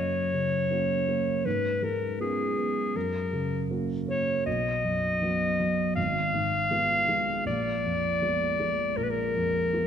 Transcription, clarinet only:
0, 0, Header, 1, 2, 480
1, 0, Start_track
1, 0, Tempo, 751880
1, 929, Time_signature, 4, 2, 24, 8
1, 6298, End_track
2, 0, Start_track
2, 0, Title_t, "Clarinet"
2, 0, Program_c, 0, 71
2, 0, Note_on_c, 0, 73, 58
2, 928, Note_on_c, 0, 71, 55
2, 937, Note_off_c, 0, 73, 0
2, 1170, Note_on_c, 0, 70, 54
2, 1180, Note_off_c, 0, 71, 0
2, 1405, Note_off_c, 0, 70, 0
2, 1409, Note_on_c, 0, 68, 54
2, 1891, Note_on_c, 0, 70, 53
2, 1901, Note_off_c, 0, 68, 0
2, 2370, Note_off_c, 0, 70, 0
2, 2610, Note_on_c, 0, 73, 61
2, 2834, Note_off_c, 0, 73, 0
2, 2846, Note_on_c, 0, 75, 66
2, 3789, Note_off_c, 0, 75, 0
2, 3801, Note_on_c, 0, 77, 71
2, 4739, Note_off_c, 0, 77, 0
2, 4765, Note_on_c, 0, 74, 63
2, 5724, Note_on_c, 0, 70, 59
2, 5734, Note_off_c, 0, 74, 0
2, 5764, Note_on_c, 0, 71, 48
2, 5774, Note_off_c, 0, 70, 0
2, 5808, Note_on_c, 0, 70, 61
2, 5817, Note_off_c, 0, 71, 0
2, 6298, Note_off_c, 0, 70, 0
2, 6298, End_track
0, 0, End_of_file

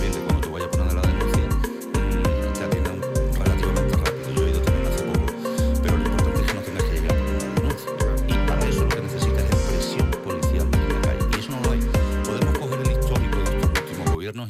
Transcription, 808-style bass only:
0, 0, Header, 1, 2, 480
1, 0, Start_track
1, 0, Key_signature, -2, "minor"
1, 0, Tempo, 606061
1, 1780, Time_signature, 4, 2, 24, 8
1, 11206, End_track
2, 0, Start_track
2, 0, Title_t, "808-style bass"
2, 0, Program_c, 0, 38
2, 235, Note_on_c, 0, 34, 100
2, 331, Note_off_c, 0, 34, 0
2, 579, Note_on_c, 0, 36, 83
2, 821, Note_on_c, 0, 31, 109
2, 833, Note_off_c, 0, 36, 0
2, 1163, Note_off_c, 0, 31, 0
2, 1193, Note_on_c, 0, 31, 91
2, 1290, Note_off_c, 0, 31, 0
2, 1538, Note_on_c, 0, 31, 94
2, 1781, Note_on_c, 0, 36, 102
2, 1793, Note_off_c, 0, 31, 0
2, 1999, Note_off_c, 0, 36, 0
2, 2155, Note_on_c, 0, 36, 96
2, 2251, Note_off_c, 0, 36, 0
2, 2498, Note_on_c, 0, 31, 101
2, 2718, Note_off_c, 0, 31, 0
2, 2741, Note_on_c, 0, 31, 109
2, 3083, Note_off_c, 0, 31, 0
2, 3115, Note_on_c, 0, 34, 90
2, 3211, Note_off_c, 0, 34, 0
2, 3459, Note_on_c, 0, 36, 96
2, 3678, Note_off_c, 0, 36, 0
2, 3700, Note_on_c, 0, 29, 105
2, 3919, Note_off_c, 0, 29, 0
2, 4075, Note_on_c, 0, 34, 104
2, 4171, Note_off_c, 0, 34, 0
2, 4420, Note_on_c, 0, 36, 86
2, 4660, Note_on_c, 0, 31, 110
2, 4672, Note_off_c, 0, 36, 0
2, 5003, Note_off_c, 0, 31, 0
2, 5033, Note_on_c, 0, 31, 91
2, 5130, Note_off_c, 0, 31, 0
2, 5379, Note_on_c, 0, 31, 92
2, 5621, Note_on_c, 0, 36, 107
2, 5633, Note_off_c, 0, 31, 0
2, 5839, Note_off_c, 0, 36, 0
2, 5995, Note_on_c, 0, 36, 101
2, 6091, Note_off_c, 0, 36, 0
2, 6340, Note_on_c, 0, 31, 96
2, 6558, Note_off_c, 0, 31, 0
2, 6579, Note_on_c, 0, 31, 107
2, 6922, Note_off_c, 0, 31, 0
2, 6954, Note_on_c, 0, 34, 97
2, 7050, Note_off_c, 0, 34, 0
2, 7300, Note_on_c, 0, 36, 97
2, 7518, Note_off_c, 0, 36, 0
2, 7540, Note_on_c, 0, 29, 103
2, 7759, Note_off_c, 0, 29, 0
2, 7915, Note_on_c, 0, 34, 98
2, 8011, Note_off_c, 0, 34, 0
2, 8259, Note_on_c, 0, 36, 91
2, 8500, Note_on_c, 0, 31, 117
2, 8512, Note_off_c, 0, 36, 0
2, 8843, Note_off_c, 0, 31, 0
2, 8874, Note_on_c, 0, 31, 88
2, 8970, Note_off_c, 0, 31, 0
2, 9220, Note_on_c, 0, 31, 94
2, 9460, Note_on_c, 0, 36, 111
2, 9471, Note_off_c, 0, 31, 0
2, 9678, Note_off_c, 0, 36, 0
2, 9835, Note_on_c, 0, 36, 97
2, 9931, Note_off_c, 0, 36, 0
2, 10179, Note_on_c, 0, 31, 98
2, 10398, Note_off_c, 0, 31, 0
2, 10420, Note_on_c, 0, 31, 114
2, 10763, Note_off_c, 0, 31, 0
2, 10795, Note_on_c, 0, 34, 100
2, 10891, Note_off_c, 0, 34, 0
2, 11139, Note_on_c, 0, 36, 98
2, 11206, Note_off_c, 0, 36, 0
2, 11206, End_track
0, 0, End_of_file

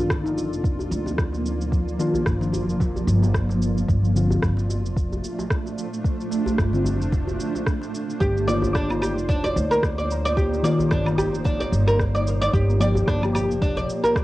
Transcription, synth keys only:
0, 0, Header, 1, 2, 480
1, 0, Start_track
1, 0, Tempo, 540541
1, 1530, Time_signature, 4, 2, 24, 8
1, 12640, End_track
2, 0, Start_track
2, 0, Title_t, "Synth keys"
2, 0, Program_c, 0, 88
2, 0, Note_on_c, 0, 51, 85
2, 0, Note_on_c, 0, 58, 76
2, 0, Note_on_c, 0, 62, 82
2, 0, Note_on_c, 0, 65, 96
2, 189, Note_off_c, 0, 51, 0
2, 191, Note_off_c, 0, 58, 0
2, 194, Note_off_c, 0, 62, 0
2, 197, Note_off_c, 0, 65, 0
2, 208, Note_on_c, 0, 63, 78
2, 221, Note_on_c, 0, 58, 72
2, 232, Note_on_c, 0, 62, 72
2, 245, Note_on_c, 0, 65, 86
2, 1736, Note_off_c, 0, 63, 0
2, 1743, Note_off_c, 0, 58, 0
2, 1748, Note_off_c, 0, 62, 0
2, 1755, Note_off_c, 0, 65, 0
2, 1759, Note_on_c, 0, 51, 90
2, 1766, Note_on_c, 0, 58, 84
2, 1772, Note_on_c, 0, 62, 88
2, 1777, Note_on_c, 0, 65, 107
2, 2108, Note_off_c, 0, 51, 0
2, 2111, Note_off_c, 0, 58, 0
2, 2114, Note_off_c, 0, 62, 0
2, 2117, Note_off_c, 0, 65, 0
2, 2138, Note_on_c, 0, 51, 73
2, 2145, Note_on_c, 0, 58, 67
2, 2151, Note_on_c, 0, 62, 65
2, 2156, Note_on_c, 0, 65, 75
2, 2224, Note_off_c, 0, 51, 0
2, 2227, Note_off_c, 0, 58, 0
2, 2230, Note_off_c, 0, 62, 0
2, 2233, Note_off_c, 0, 65, 0
2, 3682, Note_on_c, 0, 50, 88
2, 3690, Note_on_c, 0, 60, 78
2, 3701, Note_on_c, 0, 65, 95
2, 4029, Note_off_c, 0, 50, 0
2, 4033, Note_off_c, 0, 60, 0
2, 4039, Note_off_c, 0, 65, 0
2, 5977, Note_on_c, 0, 50, 71
2, 5986, Note_on_c, 0, 60, 69
2, 5995, Note_on_c, 0, 65, 78
2, 6063, Note_off_c, 0, 50, 0
2, 6068, Note_off_c, 0, 60, 0
2, 6072, Note_off_c, 0, 65, 0
2, 7523, Note_on_c, 0, 51, 82
2, 7531, Note_on_c, 0, 58, 79
2, 7539, Note_on_c, 0, 65, 99
2, 7869, Note_off_c, 0, 51, 0
2, 7873, Note_off_c, 0, 58, 0
2, 7878, Note_off_c, 0, 65, 0
2, 7889, Note_on_c, 0, 63, 82
2, 7906, Note_on_c, 0, 58, 76
2, 7923, Note_on_c, 0, 65, 88
2, 9417, Note_off_c, 0, 63, 0
2, 9425, Note_off_c, 0, 58, 0
2, 9434, Note_off_c, 0, 65, 0
2, 9436, Note_on_c, 0, 51, 93
2, 9446, Note_on_c, 0, 58, 91
2, 9453, Note_on_c, 0, 65, 110
2, 9786, Note_off_c, 0, 51, 0
2, 9791, Note_off_c, 0, 58, 0
2, 9795, Note_off_c, 0, 65, 0
2, 9814, Note_on_c, 0, 51, 75
2, 9822, Note_on_c, 0, 58, 71
2, 9832, Note_on_c, 0, 65, 85
2, 9902, Note_off_c, 0, 51, 0
2, 9906, Note_off_c, 0, 58, 0
2, 9910, Note_off_c, 0, 65, 0
2, 11359, Note_on_c, 0, 53, 91
2, 11368, Note_on_c, 0, 58, 82
2, 11377, Note_on_c, 0, 67, 94
2, 11707, Note_off_c, 0, 53, 0
2, 11712, Note_off_c, 0, 58, 0
2, 11716, Note_off_c, 0, 67, 0
2, 11729, Note_on_c, 0, 53, 79
2, 11746, Note_on_c, 0, 58, 77
2, 11762, Note_on_c, 0, 67, 98
2, 12640, Note_off_c, 0, 53, 0
2, 12640, Note_off_c, 0, 58, 0
2, 12640, Note_off_c, 0, 67, 0
2, 12640, End_track
0, 0, End_of_file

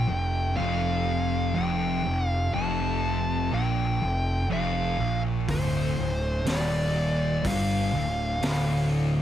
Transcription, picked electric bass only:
0, 0, Header, 1, 2, 480
1, 0, Start_track
1, 0, Tempo, 981997
1, 765, Time_signature, 4, 2, 24, 8
1, 4506, End_track
2, 0, Start_track
2, 0, Title_t, "Picked electric bass"
2, 0, Program_c, 0, 34
2, 44, Note_on_c, 0, 29, 72
2, 268, Note_off_c, 0, 29, 0
2, 287, Note_on_c, 0, 29, 96
2, 747, Note_off_c, 0, 29, 0
2, 768, Note_on_c, 0, 29, 93
2, 990, Note_off_c, 0, 29, 0
2, 1005, Note_on_c, 0, 29, 84
2, 1229, Note_off_c, 0, 29, 0
2, 1249, Note_on_c, 0, 29, 88
2, 1708, Note_off_c, 0, 29, 0
2, 1726, Note_on_c, 0, 34, 86
2, 1949, Note_off_c, 0, 34, 0
2, 1965, Note_on_c, 0, 29, 89
2, 2189, Note_off_c, 0, 29, 0
2, 2198, Note_on_c, 0, 29, 100
2, 2425, Note_off_c, 0, 29, 0
2, 2444, Note_on_c, 0, 34, 98
2, 2668, Note_off_c, 0, 34, 0
2, 2682, Note_on_c, 0, 26, 82
2, 2907, Note_off_c, 0, 26, 0
2, 2925, Note_on_c, 0, 26, 83
2, 3149, Note_off_c, 0, 26, 0
2, 3161, Note_on_c, 0, 27, 97
2, 3623, Note_off_c, 0, 27, 0
2, 3641, Note_on_c, 0, 31, 80
2, 3866, Note_off_c, 0, 31, 0
2, 3878, Note_on_c, 0, 26, 89
2, 4103, Note_off_c, 0, 26, 0
2, 4114, Note_on_c, 0, 26, 98
2, 4506, Note_off_c, 0, 26, 0
2, 4506, End_track
0, 0, End_of_file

